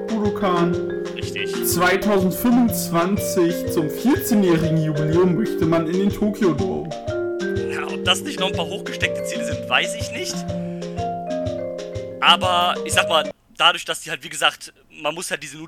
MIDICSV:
0, 0, Header, 1, 6, 480
1, 0, Start_track
1, 0, Tempo, 325027
1, 842, Time_signature, 12, 3, 24, 8
1, 19655, End_track
2, 0, Start_track
2, 0, Title_t, "Kalimba"
2, 0, Program_c, 0, 108
2, 131, Note_on_c, 0, 70, 84
2, 364, Note_on_c, 0, 68, 71
2, 606, Note_off_c, 0, 70, 0
2, 844, Note_on_c, 0, 53, 98
2, 1082, Note_off_c, 0, 68, 0
2, 1088, Note_on_c, 0, 72, 70
2, 1322, Note_off_c, 0, 53, 0
2, 1549, Note_off_c, 0, 72, 0
2, 1566, Note_on_c, 0, 72, 66
2, 1570, Note_on_c, 0, 68, 82
2, 1817, Note_on_c, 0, 67, 66
2, 2044, Note_off_c, 0, 68, 0
2, 2282, Note_off_c, 0, 72, 0
2, 2289, Note_on_c, 0, 58, 85
2, 2528, Note_off_c, 0, 67, 0
2, 2764, Note_off_c, 0, 58, 0
2, 2989, Note_on_c, 0, 74, 86
2, 3234, Note_on_c, 0, 72, 63
2, 3474, Note_off_c, 0, 74, 0
2, 3713, Note_on_c, 0, 53, 77
2, 3956, Note_off_c, 0, 72, 0
2, 3960, Note_on_c, 0, 74, 63
2, 4196, Note_off_c, 0, 53, 0
2, 4432, Note_on_c, 0, 68, 68
2, 4432, Note_on_c, 0, 72, 67
2, 4676, Note_on_c, 0, 70, 57
2, 4680, Note_off_c, 0, 74, 0
2, 4916, Note_off_c, 0, 68, 0
2, 5156, Note_off_c, 0, 72, 0
2, 5159, Note_on_c, 0, 60, 87
2, 5398, Note_off_c, 0, 70, 0
2, 5640, Note_off_c, 0, 60, 0
2, 5870, Note_on_c, 0, 68, 79
2, 6105, Note_on_c, 0, 67, 61
2, 6356, Note_off_c, 0, 68, 0
2, 6595, Note_on_c, 0, 55, 78
2, 6833, Note_on_c, 0, 75, 71
2, 6834, Note_off_c, 0, 67, 0
2, 7079, Note_off_c, 0, 55, 0
2, 7314, Note_on_c, 0, 70, 75
2, 7316, Note_on_c, 0, 74, 67
2, 7558, Note_off_c, 0, 75, 0
2, 7558, Note_on_c, 0, 72, 63
2, 7799, Note_off_c, 0, 70, 0
2, 8041, Note_off_c, 0, 74, 0
2, 8048, Note_on_c, 0, 62, 83
2, 8282, Note_off_c, 0, 72, 0
2, 8527, Note_off_c, 0, 62, 0
2, 8771, Note_on_c, 0, 70, 75
2, 9009, Note_on_c, 0, 68, 68
2, 9248, Note_off_c, 0, 70, 0
2, 9494, Note_on_c, 0, 58, 85
2, 9728, Note_off_c, 0, 68, 0
2, 9728, Note_on_c, 0, 79, 70
2, 9970, Note_off_c, 0, 58, 0
2, 10203, Note_on_c, 0, 74, 79
2, 10207, Note_on_c, 0, 77, 73
2, 10434, Note_on_c, 0, 75, 60
2, 10447, Note_off_c, 0, 79, 0
2, 10685, Note_off_c, 0, 74, 0
2, 10927, Note_off_c, 0, 77, 0
2, 10933, Note_on_c, 0, 55, 79
2, 11160, Note_off_c, 0, 75, 0
2, 11410, Note_off_c, 0, 55, 0
2, 11653, Note_on_c, 0, 70, 80
2, 11897, Note_on_c, 0, 68, 65
2, 12130, Note_off_c, 0, 70, 0
2, 12368, Note_on_c, 0, 53, 76
2, 12612, Note_off_c, 0, 68, 0
2, 12618, Note_on_c, 0, 74, 66
2, 12847, Note_off_c, 0, 53, 0
2, 13085, Note_on_c, 0, 72, 67
2, 13086, Note_on_c, 0, 68, 74
2, 13326, Note_on_c, 0, 70, 66
2, 13332, Note_off_c, 0, 74, 0
2, 13566, Note_off_c, 0, 68, 0
2, 13806, Note_off_c, 0, 72, 0
2, 13813, Note_on_c, 0, 58, 81
2, 14046, Note_off_c, 0, 70, 0
2, 14289, Note_off_c, 0, 58, 0
2, 14536, Note_on_c, 0, 74, 78
2, 14772, Note_on_c, 0, 72, 62
2, 15010, Note_off_c, 0, 74, 0
2, 15259, Note_on_c, 0, 53, 84
2, 15489, Note_off_c, 0, 72, 0
2, 15496, Note_on_c, 0, 74, 65
2, 15732, Note_off_c, 0, 53, 0
2, 15974, Note_on_c, 0, 68, 74
2, 15976, Note_on_c, 0, 72, 68
2, 16210, Note_off_c, 0, 74, 0
2, 16226, Note_on_c, 0, 70, 64
2, 16449, Note_off_c, 0, 68, 0
2, 16689, Note_on_c, 0, 60, 76
2, 16690, Note_off_c, 0, 72, 0
2, 16935, Note_off_c, 0, 70, 0
2, 17166, Note_off_c, 0, 60, 0
2, 17404, Note_on_c, 0, 68, 80
2, 17655, Note_on_c, 0, 67, 60
2, 17884, Note_off_c, 0, 68, 0
2, 18125, Note_on_c, 0, 55, 73
2, 18360, Note_on_c, 0, 75, 62
2, 18370, Note_off_c, 0, 67, 0
2, 18604, Note_off_c, 0, 55, 0
2, 18842, Note_on_c, 0, 70, 85
2, 18848, Note_on_c, 0, 86, 66
2, 19082, Note_off_c, 0, 75, 0
2, 19083, Note_on_c, 0, 72, 60
2, 19323, Note_off_c, 0, 70, 0
2, 19559, Note_on_c, 0, 62, 76
2, 19566, Note_off_c, 0, 86, 0
2, 19655, Note_off_c, 0, 62, 0
2, 19655, Note_off_c, 0, 72, 0
2, 19655, End_track
3, 0, Start_track
3, 0, Title_t, "Marimba"
3, 0, Program_c, 1, 12
3, 0, Note_on_c, 1, 68, 86
3, 350, Note_off_c, 1, 68, 0
3, 368, Note_on_c, 1, 68, 86
3, 602, Note_on_c, 1, 67, 93
3, 612, Note_off_c, 1, 68, 0
3, 835, Note_on_c, 1, 65, 105
3, 848, Note_off_c, 1, 67, 0
3, 1327, Note_on_c, 1, 68, 98
3, 1332, Note_off_c, 1, 65, 0
3, 2052, Note_on_c, 1, 67, 91
3, 2064, Note_off_c, 1, 68, 0
3, 2286, Note_on_c, 1, 65, 89
3, 2293, Note_off_c, 1, 67, 0
3, 3183, Note_off_c, 1, 65, 0
3, 4671, Note_on_c, 1, 74, 94
3, 5148, Note_on_c, 1, 72, 102
3, 5170, Note_off_c, 1, 74, 0
3, 5378, Note_on_c, 1, 70, 96
3, 5401, Note_off_c, 1, 72, 0
3, 5631, Note_on_c, 1, 68, 78
3, 5637, Note_off_c, 1, 70, 0
3, 6084, Note_off_c, 1, 68, 0
3, 6101, Note_on_c, 1, 68, 84
3, 6341, Note_on_c, 1, 72, 88
3, 6359, Note_off_c, 1, 68, 0
3, 6591, Note_on_c, 1, 70, 103
3, 6599, Note_off_c, 1, 72, 0
3, 7266, Note_off_c, 1, 70, 0
3, 7306, Note_on_c, 1, 67, 84
3, 7554, Note_on_c, 1, 65, 71
3, 7562, Note_off_c, 1, 67, 0
3, 7777, Note_off_c, 1, 65, 0
3, 7794, Note_on_c, 1, 65, 73
3, 8041, Note_on_c, 1, 67, 78
3, 8047, Note_off_c, 1, 65, 0
3, 8545, Note_off_c, 1, 67, 0
3, 10489, Note_on_c, 1, 65, 78
3, 10955, Note_on_c, 1, 67, 91
3, 10961, Note_off_c, 1, 65, 0
3, 11165, Note_off_c, 1, 67, 0
3, 11187, Note_on_c, 1, 70, 85
3, 11650, Note_off_c, 1, 70, 0
3, 11667, Note_on_c, 1, 70, 86
3, 12372, Note_on_c, 1, 68, 99
3, 12398, Note_off_c, 1, 70, 0
3, 13100, Note_on_c, 1, 72, 88
3, 13111, Note_off_c, 1, 68, 0
3, 13333, Note_on_c, 1, 74, 104
3, 13340, Note_off_c, 1, 72, 0
3, 13575, Note_on_c, 1, 72, 86
3, 13577, Note_off_c, 1, 74, 0
3, 13804, Note_on_c, 1, 74, 88
3, 13818, Note_off_c, 1, 72, 0
3, 14474, Note_off_c, 1, 74, 0
3, 16197, Note_on_c, 1, 77, 98
3, 16641, Note_on_c, 1, 75, 100
3, 16696, Note_off_c, 1, 77, 0
3, 16876, Note_on_c, 1, 74, 79
3, 16910, Note_off_c, 1, 75, 0
3, 17105, Note_on_c, 1, 72, 80
3, 17148, Note_off_c, 1, 74, 0
3, 17598, Note_off_c, 1, 72, 0
3, 17616, Note_on_c, 1, 72, 69
3, 17730, Note_off_c, 1, 72, 0
3, 19101, Note_on_c, 1, 75, 108
3, 19540, Note_off_c, 1, 75, 0
3, 19568, Note_on_c, 1, 74, 107
3, 19655, Note_off_c, 1, 74, 0
3, 19655, End_track
4, 0, Start_track
4, 0, Title_t, "Kalimba"
4, 0, Program_c, 2, 108
4, 0, Note_on_c, 2, 79, 77
4, 132, Note_on_c, 2, 55, 81
4, 371, Note_off_c, 2, 79, 0
4, 378, Note_on_c, 2, 70, 66
4, 606, Note_off_c, 2, 55, 0
4, 611, Note_on_c, 2, 62, 73
4, 840, Note_on_c, 2, 74, 65
4, 1076, Note_on_c, 2, 53, 81
4, 1076, Note_on_c, 2, 72, 73
4, 1085, Note_off_c, 2, 62, 0
4, 1089, Note_off_c, 2, 70, 0
4, 1320, Note_off_c, 2, 74, 0
4, 1557, Note_off_c, 2, 53, 0
4, 1567, Note_on_c, 2, 65, 64
4, 1797, Note_off_c, 2, 72, 0
4, 1804, Note_on_c, 2, 60, 91
4, 2265, Note_off_c, 2, 60, 0
4, 2283, Note_off_c, 2, 65, 0
4, 2283, Note_on_c, 2, 60, 70
4, 2283, Note_on_c, 2, 67, 67
4, 2521, Note_off_c, 2, 60, 0
4, 2526, Note_on_c, 2, 70, 66
4, 2761, Note_off_c, 2, 67, 0
4, 3009, Note_on_c, 2, 58, 70
4, 3242, Note_off_c, 2, 70, 0
4, 3247, Note_on_c, 2, 74, 68
4, 3484, Note_off_c, 2, 58, 0
4, 3489, Note_on_c, 2, 65, 77
4, 3735, Note_on_c, 2, 77, 63
4, 3963, Note_off_c, 2, 74, 0
4, 3964, Note_off_c, 2, 65, 0
4, 3968, Note_on_c, 2, 72, 65
4, 3973, Note_on_c, 2, 53, 70
4, 4207, Note_off_c, 2, 77, 0
4, 4207, Note_on_c, 2, 65, 63
4, 4446, Note_off_c, 2, 53, 0
4, 4446, Note_on_c, 2, 68, 61
4, 4684, Note_off_c, 2, 72, 0
4, 4685, Note_on_c, 2, 60, 85
4, 4923, Note_off_c, 2, 65, 0
4, 5142, Note_off_c, 2, 60, 0
4, 5160, Note_on_c, 2, 60, 73
4, 5163, Note_off_c, 2, 68, 0
4, 5403, Note_on_c, 2, 65, 66
4, 5640, Note_off_c, 2, 60, 0
4, 5872, Note_on_c, 2, 60, 74
4, 6122, Note_off_c, 2, 65, 0
4, 6133, Note_on_c, 2, 68, 60
4, 6357, Note_off_c, 2, 60, 0
4, 6375, Note_on_c, 2, 60, 68
4, 6611, Note_on_c, 2, 72, 59
4, 6848, Note_off_c, 2, 68, 0
4, 6849, Note_off_c, 2, 60, 0
4, 6856, Note_on_c, 2, 55, 75
4, 6861, Note_on_c, 2, 74, 66
4, 7087, Note_off_c, 2, 72, 0
4, 7088, Note_on_c, 2, 67, 57
4, 7330, Note_off_c, 2, 55, 0
4, 7340, Note_on_c, 2, 70, 66
4, 7572, Note_off_c, 2, 74, 0
4, 7574, Note_on_c, 2, 62, 75
4, 7806, Note_off_c, 2, 67, 0
4, 8036, Note_off_c, 2, 62, 0
4, 8053, Note_off_c, 2, 70, 0
4, 8053, Note_on_c, 2, 62, 76
4, 8529, Note_off_c, 2, 62, 0
4, 8770, Note_on_c, 2, 62, 73
4, 9010, Note_on_c, 2, 70, 63
4, 9244, Note_off_c, 2, 62, 0
4, 9261, Note_on_c, 2, 62, 74
4, 9503, Note_on_c, 2, 74, 65
4, 9727, Note_on_c, 2, 77, 65
4, 9728, Note_off_c, 2, 70, 0
4, 9728, Note_on_c, 2, 58, 77
4, 9734, Note_off_c, 2, 62, 0
4, 9970, Note_on_c, 2, 70, 65
4, 9975, Note_off_c, 2, 74, 0
4, 10207, Note_off_c, 2, 58, 0
4, 10210, Note_on_c, 2, 74, 57
4, 10447, Note_off_c, 2, 77, 0
4, 10449, Note_on_c, 2, 65, 78
4, 10688, Note_off_c, 2, 70, 0
4, 10919, Note_off_c, 2, 65, 0
4, 10928, Note_off_c, 2, 74, 0
4, 10937, Note_on_c, 2, 65, 80
4, 11172, Note_off_c, 2, 65, 0
4, 11174, Note_on_c, 2, 67, 68
4, 11653, Note_on_c, 2, 55, 68
4, 11891, Note_off_c, 2, 67, 0
4, 11892, Note_on_c, 2, 70, 62
4, 12130, Note_off_c, 2, 55, 0
4, 12131, Note_on_c, 2, 62, 75
4, 12371, Note_on_c, 2, 74, 67
4, 12603, Note_on_c, 2, 72, 64
4, 12609, Note_off_c, 2, 62, 0
4, 12609, Note_on_c, 2, 53, 75
4, 12610, Note_off_c, 2, 70, 0
4, 12843, Note_on_c, 2, 65, 63
4, 12849, Note_off_c, 2, 74, 0
4, 13088, Note_off_c, 2, 53, 0
4, 13088, Note_on_c, 2, 68, 57
4, 13325, Note_off_c, 2, 72, 0
4, 13338, Note_on_c, 2, 60, 77
4, 13564, Note_off_c, 2, 65, 0
4, 13807, Note_off_c, 2, 68, 0
4, 13812, Note_off_c, 2, 60, 0
4, 13827, Note_on_c, 2, 60, 82
4, 14057, Note_off_c, 2, 60, 0
4, 14059, Note_on_c, 2, 70, 70
4, 14538, Note_on_c, 2, 58, 66
4, 14772, Note_off_c, 2, 70, 0
4, 14774, Note_on_c, 2, 74, 64
4, 15012, Note_off_c, 2, 58, 0
4, 15016, Note_on_c, 2, 65, 72
4, 15266, Note_on_c, 2, 77, 69
4, 15489, Note_off_c, 2, 74, 0
4, 15491, Note_off_c, 2, 65, 0
4, 15503, Note_on_c, 2, 53, 78
4, 15508, Note_on_c, 2, 72, 67
4, 15735, Note_off_c, 2, 77, 0
4, 15741, Note_on_c, 2, 65, 69
4, 15974, Note_off_c, 2, 53, 0
4, 15985, Note_on_c, 2, 68, 62
4, 16216, Note_off_c, 2, 72, 0
4, 16227, Note_on_c, 2, 60, 86
4, 16453, Note_off_c, 2, 65, 0
4, 16671, Note_off_c, 2, 60, 0
4, 16689, Note_on_c, 2, 60, 75
4, 16694, Note_off_c, 2, 68, 0
4, 16921, Note_on_c, 2, 65, 67
4, 17166, Note_off_c, 2, 60, 0
4, 17403, Note_on_c, 2, 60, 76
4, 17637, Note_on_c, 2, 68, 58
4, 17642, Note_off_c, 2, 65, 0
4, 17864, Note_off_c, 2, 60, 0
4, 17882, Note_on_c, 2, 60, 68
4, 18133, Note_on_c, 2, 72, 68
4, 18361, Note_off_c, 2, 68, 0
4, 18363, Note_off_c, 2, 60, 0
4, 18363, Note_on_c, 2, 55, 71
4, 18364, Note_on_c, 2, 74, 68
4, 18608, Note_off_c, 2, 72, 0
4, 18610, Note_on_c, 2, 67, 58
4, 18843, Note_off_c, 2, 55, 0
4, 18850, Note_on_c, 2, 70, 62
4, 19084, Note_off_c, 2, 74, 0
4, 19096, Note_on_c, 2, 50, 84
4, 19327, Note_off_c, 2, 67, 0
4, 19567, Note_off_c, 2, 70, 0
4, 19567, Note_on_c, 2, 62, 76
4, 19570, Note_off_c, 2, 50, 0
4, 19655, Note_off_c, 2, 62, 0
4, 19655, End_track
5, 0, Start_track
5, 0, Title_t, "Shekere"
5, 135, Note_on_c, 9, 82, 57
5, 283, Note_off_c, 9, 82, 0
5, 369, Note_on_c, 9, 82, 68
5, 516, Note_off_c, 9, 82, 0
5, 854, Note_on_c, 9, 82, 58
5, 1002, Note_off_c, 9, 82, 0
5, 1082, Note_on_c, 9, 82, 64
5, 1230, Note_off_c, 9, 82, 0
5, 1569, Note_on_c, 9, 82, 66
5, 1716, Note_off_c, 9, 82, 0
5, 1808, Note_on_c, 9, 82, 76
5, 1955, Note_off_c, 9, 82, 0
5, 2279, Note_on_c, 9, 82, 60
5, 2427, Note_off_c, 9, 82, 0
5, 2529, Note_on_c, 9, 82, 73
5, 2676, Note_off_c, 9, 82, 0
5, 3008, Note_on_c, 9, 82, 59
5, 3156, Note_off_c, 9, 82, 0
5, 3251, Note_on_c, 9, 82, 63
5, 3398, Note_off_c, 9, 82, 0
5, 3713, Note_on_c, 9, 82, 49
5, 3860, Note_off_c, 9, 82, 0
5, 3963, Note_on_c, 9, 82, 62
5, 4111, Note_off_c, 9, 82, 0
5, 4444, Note_on_c, 9, 82, 62
5, 4592, Note_off_c, 9, 82, 0
5, 4681, Note_on_c, 9, 82, 80
5, 4828, Note_off_c, 9, 82, 0
5, 5169, Note_on_c, 9, 82, 58
5, 5316, Note_off_c, 9, 82, 0
5, 5417, Note_on_c, 9, 82, 72
5, 5565, Note_off_c, 9, 82, 0
5, 5902, Note_on_c, 9, 82, 58
5, 6050, Note_off_c, 9, 82, 0
5, 6139, Note_on_c, 9, 82, 76
5, 6287, Note_off_c, 9, 82, 0
5, 6615, Note_on_c, 9, 82, 50
5, 6762, Note_off_c, 9, 82, 0
5, 6848, Note_on_c, 9, 82, 69
5, 6996, Note_off_c, 9, 82, 0
5, 7332, Note_on_c, 9, 82, 68
5, 7479, Note_off_c, 9, 82, 0
5, 7568, Note_on_c, 9, 82, 85
5, 7716, Note_off_c, 9, 82, 0
5, 8058, Note_on_c, 9, 82, 65
5, 8206, Note_off_c, 9, 82, 0
5, 8299, Note_on_c, 9, 82, 81
5, 8447, Note_off_c, 9, 82, 0
5, 8759, Note_on_c, 9, 82, 72
5, 8907, Note_off_c, 9, 82, 0
5, 9009, Note_on_c, 9, 82, 76
5, 9156, Note_off_c, 9, 82, 0
5, 9483, Note_on_c, 9, 82, 65
5, 9631, Note_off_c, 9, 82, 0
5, 9720, Note_on_c, 9, 82, 83
5, 9868, Note_off_c, 9, 82, 0
5, 10211, Note_on_c, 9, 82, 75
5, 10358, Note_off_c, 9, 82, 0
5, 10450, Note_on_c, 9, 82, 80
5, 10598, Note_off_c, 9, 82, 0
5, 10926, Note_on_c, 9, 82, 70
5, 11074, Note_off_c, 9, 82, 0
5, 11164, Note_on_c, 9, 82, 81
5, 11312, Note_off_c, 9, 82, 0
5, 11649, Note_on_c, 9, 82, 70
5, 11797, Note_off_c, 9, 82, 0
5, 11891, Note_on_c, 9, 82, 69
5, 12039, Note_off_c, 9, 82, 0
5, 12369, Note_on_c, 9, 82, 59
5, 12517, Note_off_c, 9, 82, 0
5, 12605, Note_on_c, 9, 82, 78
5, 12753, Note_off_c, 9, 82, 0
5, 13084, Note_on_c, 9, 82, 66
5, 13232, Note_off_c, 9, 82, 0
5, 13318, Note_on_c, 9, 82, 77
5, 13466, Note_off_c, 9, 82, 0
5, 13800, Note_on_c, 9, 82, 60
5, 13947, Note_off_c, 9, 82, 0
5, 14056, Note_on_c, 9, 82, 79
5, 14204, Note_off_c, 9, 82, 0
5, 14534, Note_on_c, 9, 82, 62
5, 14681, Note_off_c, 9, 82, 0
5, 14778, Note_on_c, 9, 82, 74
5, 14925, Note_off_c, 9, 82, 0
5, 15255, Note_on_c, 9, 82, 54
5, 15403, Note_off_c, 9, 82, 0
5, 15481, Note_on_c, 9, 82, 67
5, 15629, Note_off_c, 9, 82, 0
5, 15975, Note_on_c, 9, 82, 64
5, 16122, Note_off_c, 9, 82, 0
5, 16213, Note_on_c, 9, 82, 76
5, 16361, Note_off_c, 9, 82, 0
5, 16695, Note_on_c, 9, 82, 58
5, 16842, Note_off_c, 9, 82, 0
5, 16923, Note_on_c, 9, 82, 76
5, 17071, Note_off_c, 9, 82, 0
5, 17406, Note_on_c, 9, 82, 56
5, 17554, Note_off_c, 9, 82, 0
5, 17650, Note_on_c, 9, 82, 60
5, 17798, Note_off_c, 9, 82, 0
5, 18124, Note_on_c, 9, 82, 47
5, 18271, Note_off_c, 9, 82, 0
5, 18358, Note_on_c, 9, 82, 67
5, 18505, Note_off_c, 9, 82, 0
5, 18837, Note_on_c, 9, 82, 65
5, 18985, Note_off_c, 9, 82, 0
5, 19081, Note_on_c, 9, 82, 71
5, 19229, Note_off_c, 9, 82, 0
5, 19558, Note_on_c, 9, 82, 53
5, 19655, Note_off_c, 9, 82, 0
5, 19655, End_track
6, 0, Start_track
6, 0, Title_t, "Drums"
6, 137, Note_on_c, 9, 39, 55
6, 285, Note_off_c, 9, 39, 0
6, 614, Note_on_c, 9, 39, 22
6, 762, Note_off_c, 9, 39, 0
6, 846, Note_on_c, 9, 39, 67
6, 994, Note_off_c, 9, 39, 0
6, 1087, Note_on_c, 9, 39, 23
6, 1234, Note_off_c, 9, 39, 0
6, 1566, Note_on_c, 9, 39, 51
6, 1713, Note_off_c, 9, 39, 0
6, 1803, Note_on_c, 9, 39, 20
6, 1950, Note_off_c, 9, 39, 0
6, 2047, Note_on_c, 9, 39, 22
6, 2195, Note_off_c, 9, 39, 0
6, 2275, Note_on_c, 9, 39, 62
6, 2423, Note_off_c, 9, 39, 0
6, 2515, Note_on_c, 9, 39, 19
6, 2663, Note_off_c, 9, 39, 0
6, 2998, Note_on_c, 9, 39, 46
6, 3146, Note_off_c, 9, 39, 0
6, 19655, End_track
0, 0, End_of_file